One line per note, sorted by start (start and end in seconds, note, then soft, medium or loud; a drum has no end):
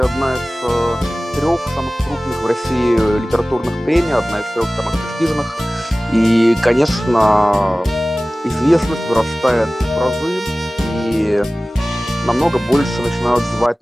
0.02 0.43 F1 medium
0.02 0.36 F3 medium
0.02 0.36 C4 medium
0.02 0.37 F4 medium
0.02 0.35 A4 medium
0.02 0.47 F5 loud
0.02 kick loud
0.02 closed hi-hat medium
0.35 0.67 C4 soft
0.35 0.68 F4 soft
0.35 0.69 A4 soft
0.35 closed hi-hat medium
0.47 0.65 E5 loud
0.68 1.09 F1 medium
0.68 1.02 F3 medium
0.68 1.01 C4 medium
0.68 1.02 F4 medium
0.68 1.00 A4 medium
0.68 0.99 E5 medium
0.68 closed hi-hat medium
1.01 1.32 F3 medium
1.01 1.33 C4 soft
1.01 1.35 F4 soft
1.01 1.34 A4 medium
1.01 1.70 D5 medium
1.01 kick medium
1.01 snare medium
1.01 closed hi-hat medium
1.33 1.54 F1 medium
1.33 1.67 F3 medium
1.33 1.67 C4 medium
1.33 1.67 F4 medium
1.33 1.66 A4 medium
1.33 closed hi-hat medium
1.66 1.87 F1 medium
1.66 1.98 C4 soft
1.66 1.99 F4 soft
1.66 1.99 A4 soft
1.66 2.01 C5 medium
1.66 closed hi-hat medium
1.99 2.40 F1 medium
1.99 2.32 F3 medium
1.99 2.32 C4 medium
1.99 2.30 F4 medium
1.99 2.30 A4 medium
1.99 3.61 A4 medium
1.99 kick loud
1.99 closed hi-hat medium
2.31 2.63 C4 soft
2.31 2.64 F4 soft
2.31 2.64 A4 soft
2.31 closed hi-hat medium
2.64 2.85 F1 medium
2.64 2.97 F3 medium
2.64 2.97 C4 medium
2.64 2.96 F4 medium
2.64 2.96 A4 medium
2.64 closed hi-hat soft
2.97 3.18 F1 medium
2.97 3.30 F3 medium
2.97 3.30 C4 medium
2.97 3.30 F4 medium
2.97 3.30 A4 medium
2.97 kick medium
2.97 snare medium
2.97 closed hi-hat medium
3.30 3.51 F1 medium
3.30 3.63 F3 medium
3.30 3.64 C4 medium
3.30 3.64 F4 medium
3.30 3.62 A4 medium
3.30 closed hi-hat soft
3.63 3.83 A1 medium
3.63 3.96 C4 soft
3.63 3.97 F4 soft
3.63 3.96 A4 medium
3.63 closed hi-hat soft
3.95 4.36 A#1 medium
3.95 4.28 A#2 medium
3.95 4.29 D3 medium
3.95 4.28 F3 medium
3.95 4.29 A#3 medium
3.95 4.28 D4 medium
3.95 4.27 A#4 medium
3.95 4.63 F5 loud
3.95 kick medium
3.95 closed hi-hat medium
4.29 4.59 F3 soft
4.29 4.61 A#3 soft
4.29 4.60 D4 soft
4.29 4.61 A#4 soft
4.29 closed hi-hat soft
4.61 5.02 A#1 medium
4.61 4.93 F3 medium
4.61 4.93 A#3 medium
4.61 4.93 D4 medium
4.61 4.91 A#4 medium
4.61 4.96 E5 medium
4.61 closed hi-hat medium
4.93 5.27 A#2 soft
4.93 5.27 D3 soft
4.93 5.24 F3 medium
4.93 5.25 A#3 medium
4.93 5.25 D4 medium
4.93 5.26 A#4 medium
4.93 5.62 D5 medium
4.93 kick medium
4.93 snare medium
4.93 closed hi-hat medium
5.25 5.47 A#1 medium
5.25 5.57 F3 medium
5.25 5.57 A#3 medium
5.25 5.56 D4 medium
5.25 5.56 A#4 medium
5.25 closed hi-hat medium
5.57 5.79 A#1 medium
5.57 5.91 F3 soft
5.57 5.90 A#3 soft
5.57 5.91 D4 soft
5.57 5.91 A#4 soft
5.57 5.91 E5 medium
5.57 closed hi-hat medium
5.91 6.32 A#1 medium
5.91 6.24 A#2 medium
5.91 6.24 D3 medium
5.91 6.24 F3 medium
5.91 6.24 A#3 medium
5.91 6.25 D4 medium
5.91 6.23 A#4 medium
5.91 6.85 F5 medium
5.91 kick medium
5.91 closed hi-hat medium
6.24 6.54 F3 soft
6.24 6.56 A#3 soft
6.24 6.57 D4 soft
6.24 6.57 A#4 soft
6.24 closed hi-hat medium
6.55 6.77 A#1 medium
6.55 6.88 F3 medium
6.55 6.88 A#3 medium
6.55 6.88 D4 medium
6.55 6.90 A#4 medium
6.55 closed hi-hat medium
6.88 7.09 A#1 medium
6.88 7.23 A#2 soft
6.88 7.22 D3 soft
6.88 7.22 F3 medium
6.88 7.22 A#3 medium
6.88 7.22 D4 medium
6.88 7.52 A4 medium
6.88 kick medium
6.88 snare medium
6.88 closed hi-hat medium
7.20 7.41 A#1 medium
7.20 7.53 F3 medium
7.20 7.53 A#3 medium
7.20 7.53 D4 medium
7.20 closed hi-hat medium
7.53 7.74 D2 medium
7.53 7.85 F3 soft
7.53 7.84 A#3 soft
7.53 7.85 D4 soft
7.53 7.85 A#4 medium
7.53 closed hi-hat medium
7.84 8.27 D#2 medium
7.84 8.18 D#3 medium
7.84 8.19 G3 medium
7.84 8.19 A#3 medium
7.84 8.18 D#4 medium
7.84 8.17 G4 medium
7.84 8.19 A#4 loud
7.84 kick medium
7.84 closed hi-hat medium
8.17 8.51 A#3 soft
8.17 8.51 D#4 soft
8.17 8.51 G4 soft
8.17 8.51 A4 medium
8.17 closed hi-hat soft
8.50 8.91 D#2 medium
8.50 8.83 G3 medium
8.50 8.83 A#3 medium
8.50 8.83 D#4 medium
8.50 8.82 G4 medium
8.50 closed hi-hat medium
8.55 8.88 A4 medium
8.82 9.17 D#3 soft
8.82 9.16 G3 medium
8.82 9.16 A#3 medium
8.82 9.17 D#4 medium
8.82 9.16 G4 medium
8.82 kick medium
8.82 snare medium
8.82 closed hi-hat medium
8.86 9.53 A#4 loud
9.15 9.36 D#2 medium
9.15 9.50 G3 soft
9.15 9.49 A#3 medium
9.15 9.50 D#4 medium
9.15 9.49 G4 medium
9.15 closed hi-hat medium
9.47 9.69 D#2 medium
9.47 9.82 G4 medium
9.47 closed hi-hat medium
9.52 9.80 A#3 soft
9.52 9.80 D#4 soft
9.52 9.86 A4 medium
9.80 10.22 D#2 medium
9.80 10.14 D#3 medium
9.80 10.14 G3 medium
9.80 10.14 A#3 medium
9.80 10.14 D#4 medium
9.80 10.14 G4 medium
9.80 kick loud
9.80 closed hi-hat medium
9.84 11.45 A#4 loud
10.13 10.46 A#3 soft
10.13 10.46 D#4 soft
10.13 10.47 G4 soft
10.13 closed hi-hat medium
10.46 10.67 D#2 medium
10.46 10.78 G3 medium
10.46 10.79 A#3 medium
10.46 10.77 D#4 medium
10.46 10.78 G4 medium
10.46 closed hi-hat medium
10.78 10.99 D#2 medium
10.78 11.12 D#3 medium
10.78 11.10 G3 medium
10.78 11.11 A#3 medium
10.78 11.11 D#4 medium
10.78 11.11 G4 medium
10.78 kick medium
10.78 snare medium
10.78 closed hi-hat medium
11.11 11.31 D#2 medium
11.11 11.44 G3 medium
11.11 11.44 A#3 medium
11.11 11.43 D#4 medium
11.11 11.42 G4 medium
11.11 closed hi-hat medium
11.43 11.63 A1 medium
11.43 11.75 A#3 soft
11.43 11.76 D#4 medium
11.43 11.76 G4 medium
11.43 closed hi-hat medium
11.75 12.01 A#1 medium
11.75 12.08 A#2 medium
11.75 12.09 D3 medium
11.75 13.66 F3 medium
11.75 12.07 F3 medium
11.75 12.07 A#3 medium
11.75 13.66 A#3 soft
11.75 13.66 D4 soft
11.75 12.06 D4 medium
11.75 13.66 A#4 medium
11.75 12.06 A#4 medium
11.75 12.43 D5 medium
11.75 kick loud
11.75 crash medium
12.07 12.34 A#1 medium
12.07 12.39 F3 soft
12.07 12.41 A#3 soft
12.07 12.40 D4 soft
12.07 12.40 A#4 soft
12.07 closed hi-hat medium
12.39 12.66 A#1 medium
12.39 12.73 F3 medium
12.39 12.72 A#3 medium
12.39 12.71 D4 medium
12.39 12.71 A#4 medium
12.39 12.72 C5 medium
12.39 closed hi-hat medium
12.72 12.99 A#1 medium
12.72 13.06 A#2 soft
12.72 13.06 D3 medium
12.72 13.04 F3 medium
12.72 13.03 A#3 medium
12.72 13.04 D4 medium
12.72 13.05 A#4 medium
12.72 13.34 A#4 medium
12.72 snare loud
12.72 closed hi-hat medium
13.04 13.31 A#1 medium
13.04 13.37 F3 medium
13.04 13.37 A#3 medium
13.04 13.37 D4 medium
13.04 13.36 A#4 medium
13.04 closed hi-hat medium
13.36 13.63 A#1 medium
13.36 13.66 F3 soft
13.36 13.66 A#3 soft
13.36 13.66 D4 soft
13.36 13.66 A#4 medium
13.36 13.66 D5 medium
13.36 closed hi-hat medium